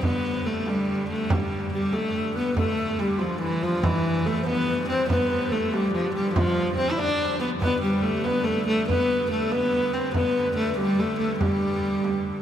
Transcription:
Already playing: G2 D3
0.03 B3, frame drum
0.46 A3
0.66 G3, frame drum
0.88 frame drum
1.09 A3, frame drum
1.30 G3, frame drum
1.73 G3 G4
1.93 A3 A4, frame drum
2.15 A4
2.36 B3 B4
2.57 G2 D3 A3 A4, frame drum
2.77 A4
2.98 G3 G4
3.18 F3 F4, frame drum
3.41 E3 E4, frame drum
3.62 F3 F4, frame drum
3.83 E3 E4, frame drum
4.26 A3 A4
4.41 C5
4.46 B3 B4, frame drum
4.68 B4, frame drum
4.88 C4 C5, frame drum
5.10 B3 B4, frame drum
5.30 B4
5.51 A3 A4
5.72 G3 G4, frame drum
5.94 F3, frame drum
6.14 G3 G4, frame drum
6.34 F3 F4, frame drum
6.57 frame drum
6.77 C4 C5, frame drum
6.91 E4
6.97 D4 D5, frame drum
7.20 frame drum
7.40 B3
7.61 G2 D3 B3 B4, frame drum
7.82 G3 G4
8.03 A3
8.24 B3 B4, frame drum
8.44 A3 A4, frame drum
8.67 A3 A4, frame drum
8.88 B3 B4, frame drum
9.31 A3 A4
9.52 B3 B4, frame drum
9.73 frame drum
9.93 C4 C5, frame drum
10.14 B3 B4, frame drum
10.56 A3
10.77 G3 G4, frame drum
10.99 A3 A4, frame drum
11.20 A3, frame drum
11.39 G3 G4, frame drum
11.83 frame drum
12.04 frame drum

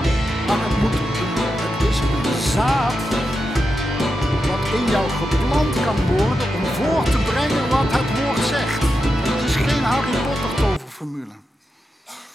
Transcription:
0.02 A1 A2 E3 A4 E5, kick, crash
0.06 A3 E4 A4 C#5
0.26 A1 E3, ride
0.46 A1 E3 A4 C#5, snare, ride
0.60 snare
0.70 A1 A3, kick, ride
0.81 kick
0.90 A1 A2 E3 A4 C#5, kick, ride
0.94 A3
1.14 C#4, ride
1.36 A1 E4 A4 B4, snare, ride
1.57 A1 C#4 A4 C#5, ride
1.78 A1 A2 E3 A3, kick, ride
2.02 A1 E3, kick, ride
2.24 A1 E3, snare, ride
2.35 snare
2.46 A1 A3, kick, ride
2.57 kick
2.65 A1 A2 E3 A3, kick, ride
2.89 C#4, ride
3.11 F#1 A4 E5, snare, ride
3.33 C#4 C#5 F#5, ride
3.53 G1 G2 D3 G3 G4 B4 D5 G5, kick, ride
3.60 D5
3.77 G1 D3, ride
3.97 G1 G3 D5, snare, ride
4.02 B4
4.21 G1 B3, kick, ride
4.33 kick
4.41 G1 G2 D3 G3 B4 D5, kick, ride
4.65 D4, ride
4.87 G1 G4 C#5, snare, ride
5.07 G1 D4 B4 D5, ride
5.30 G1 G2 D3 G3, kick, ride
5.53 G1 D3, kick, ride
5.74 G1 G3, snare, ride
5.87 snare
5.96 G1 B3, kick, ride
6.08 kick
6.17 G1 G2 D3 G3, kick, ride
6.40 D4, ride
6.62 B1 G4, snare
6.84 D4, mid tom
6.95 floor tom
7.05 A1 A2 E3 A3 E4 A4 C#5 E5, kick, crash, ride
7.27 A1 E3, ride
7.49 A1 E3, snare, ride
7.71 A1 A3, kick, ride
7.83 kick
7.91 A1 A2 E3 A4 E5, kick, ride
7.96 A3
8.15 C#4, ride
8.37 A1 A4, snare, ride
8.59 A1 C#4, ride
8.79 A1 A2 E3 A4 C#5, kick, ride
8.84 A3
9.01 A1 E3 B4 E5, kick, ride
9.21 A4 E5, ride
9.26 A1 E3, snare
9.37 snare
9.41 C#5 F#5
9.48 A1 A3, kick, ride
9.59 kick
9.65 A4 E5
9.69 A1 A2 E3 A3, kick, ride
9.91 C#4, ride
10.11 F#1 E4 A4 B4, snare, ride
10.32 A4 C#5, ride
10.37 C#4
10.53 G2 B4 D5
10.58 G1 G2 D3 G3 D4 G4 B4, kick, ride

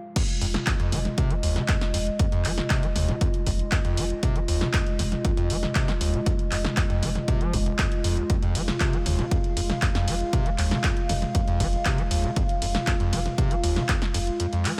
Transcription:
Already playing: G#3 F4 F5
0.16 F2 G#3 F4 D#5, kick, closed hi-hat, crash
0.29 closed hi-hat
0.41 F1 F2, open hi-hat
0.54 snare, closed hi-hat, mid tom
0.67 F2, kick, clap, closed hi-hat
0.80 F2, closed hi-hat
0.92 F1 F3, open hi-hat, mid tom
1.05 snare, closed hi-hat, mid tom
1.18 C3, kick, closed hi-hat
1.31 F3, closed hi-hat
1.43 F1 D#2, open hi-hat
1.56 C3, snare, closed hi-hat, mid tom
1.68 F2, kick, clap, closed hi-hat
1.81 snare, closed hi-hat
1.94 F1 F2, open hi-hat
2.07 closed hi-hat
2.19 F2, kick, closed hi-hat
2.32 F2, closed hi-hat
2.45 F1 F3, clap, open hi-hat
2.58 snare, mid tom
2.70 C3, kick, clap, closed hi-hat
2.83 F3, closed hi-hat
2.96 F1 D#2, open hi-hat, mid tom
3.09 C3, snare, closed hi-hat, mid tom
3.21 F2, kick, closed hi-hat
3.34 closed hi-hat
3.47 F1 F2, kick, open hi-hat
3.59 closed hi-hat
3.72 F2, kick, clap, closed hi-hat
3.85 F2, closed hi-hat
3.97 F1 F3, open hi-hat
4.10 closed hi-hat
4.23 C3, kick, closed hi-hat
4.36 F3, closed hi-hat
4.48 F1 D#2, open hi-hat
4.61 C3, snare, closed hi-hat, mid tom
4.74 F2, kick, clap, closed hi-hat
4.87 closed hi-hat
4.99 F1 F2, open hi-hat, mid tom
5.12 snare, closed hi-hat, mid tom
5.25 F2, kick, closed hi-hat
5.37 F2, closed hi-hat
5.50 F1 F3, open hi-hat
5.63 snare, closed hi-hat, mid tom
5.75 C3, kick, clap, closed hi-hat
5.88 F3, snare, closed hi-hat
6.01 F1 D#2, open hi-hat
6.14 C3, closed hi-hat
6.26 F2, kick, closed hi-hat
6.39 closed hi-hat
6.52 F1 F2, clap, open hi-hat
6.65 snare, closed hi-hat, mid tom
6.77 F2, kick, clap, closed hi-hat
6.90 F2, closed hi-hat
7.03 F1 F3, open hi-hat, mid tom
7.15 snare, closed hi-hat, mid tom
7.28 C3, kick, closed hi-hat
7.41 F3, closed hi-hat
7.53 F1 F2, kick, open hi-hat
7.66 F1, closed hi-hat
7.79 F2, kick, clap, closed hi-hat
7.92 closed hi-hat
8.04 F1 F2, open hi-hat
8.17 D#2, closed hi-hat
8.30 F2 F5, kick, closed hi-hat
8.42 F2, closed hi-hat
8.55 F1 F3, open hi-hat, ride
8.68 snare, closed hi-hat, mid tom
8.80 C3, kick, clap, closed hi-hat
8.93 F3, closed hi-hat
9.06 F1 D#2, open hi-hat, mid tom, ride
9.19 C3, snare, closed hi-hat, mid tom
9.31 F2, kick, closed hi-hat
9.44 closed hi-hat
9.57 F1 F2, open hi-hat, ride
9.70 snare, closed hi-hat, mid tom
9.82 F2, kick, clap, closed hi-hat
9.95 F2, snare, closed hi-hat
10.08 F1 F3, open hi-hat, ride
10.20 closed hi-hat
10.33 C3, kick, closed hi-hat
10.46 F3, closed hi-hat
10.58 F1 D#2, clap, open hi-hat, ride
10.71 C3, snare, closed hi-hat, mid tom
10.84 F2, kick, clap, closed hi-hat
10.97 closed hi-hat
11.09 F1 F2, open hi-hat, mid tom, ride
11.22 snare, closed hi-hat, mid tom
11.35 F2, kick, closed hi-hat
11.48 F2, closed hi-hat
11.60 F1 F3, kick, open hi-hat, ride
11.73 closed hi-hat
11.85 C3, kick, clap, closed hi-hat
11.98 F3, closed hi-hat
12.11 F1 D#2, open hi-hat, ride
12.24 C3, closed hi-hat
12.36 F2, kick, closed hi-hat
12.49 closed hi-hat
12.62 F1 F2, open hi-hat, ride
12.75 snare, closed hi-hat, mid tom
12.87 F2, kick, clap, closed hi-hat
13.00 F2, closed hi-hat
13.13 F1 F3, open hi-hat, mid tom, ride
13.26 snare, closed hi-hat, mid tom
13.38 C3, kick, closed hi-hat
13.51 F3, closed hi-hat
13.63 F1 D#2, open hi-hat, ride
13.76 C3, snare, closed hi-hat, mid tom
13.89 F2, kick, clap, closed hi-hat
14.02 snare, closed hi-hat
14.14 F1 F2, open hi-hat, ride
14.27 closed hi-hat
14.40 F2, closed hi-hat
14.53 F2, closed hi-hat
14.65 F3, clap, open hi-hat, ride

